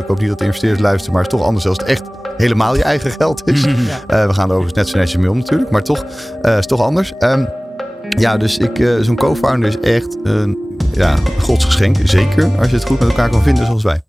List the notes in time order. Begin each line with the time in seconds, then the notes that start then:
Already playing: G3 G4 A#4 G5
0.34 C5
0.41 low woodblock
0.65 A#3
1.24 low woodblock
1.79 low woodblock
2.25 low woodblock
3.42 C4
3.61 A#4, low woodblock
3.66 D5
4.06 D#5, low woodblock
4.94 low woodblock
5.49 low woodblock
5.95 low woodblock
7.12 A#3
7.17 F4
7.34 low woodblock
7.43 D#4
7.79 low woodblock
8.04 G#3
8.63 low woodblock
9.18 low woodblock
9.64 low woodblock
10.80 G1 G3, kick, closed hi-hat
10.94 closed hi-hat
11.02 A#3 G4, open hi-hat
11.17 kick, closed hi-hat
11.23 A#4, cross-stick, closed hi-hat
11.49 D2 C4 F5, open hi-hat
11.72 G2, closed hi-hat
11.95 A#3, kick, open hi-hat
12.09 closed hi-hat, low woodblock
12.15 D4 D5, cross-stick
12.41 F5, open hi-hat
12.64 G1, closed hi-hat
12.78 closed hi-hat
12.87 cross-stick, open hi-hat
13.01 kick, closed hi-hat, low woodblock
13.10 D4, cross-stick, closed hi-hat
13.33 D2, open hi-hat
13.48 G5
13.56 closed hi-hat